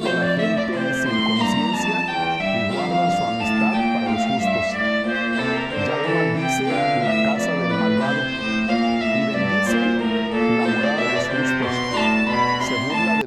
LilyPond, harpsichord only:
<<
  \new Staff \with { instrumentName = "Harpsichord" } { \time 4/4 \key f \major \tempo 4 = 91 <a f' a'>2 <bes e' g'>2 | <c' f' a'>1 | <c' e' g'>2 <b f' b'>2 | <c' e' g'>1 |
\key f \lydian <c' f' a'>2 <d' fis' a'>2 | }
  \new Staff \with { instrumentName = "Harpsichord" } { \clef bass \time 4/4 \key f \major f,8 a,8 c8 a,8 g,8 f,8 e,8 g,8 | f,8 g,8 a,8 bes,8 a,8 g,8 a,8 bes,8 | c8 d8 e8 c8 d8 a,8 f,8 a,8 | c8 a,8 bes,8 a,8 g,8 bes,8 a,8 bes,8 |
\key f \lydian a,8 b,8 c8 b,8 a,8 b,8 c8 a,8 | }
>>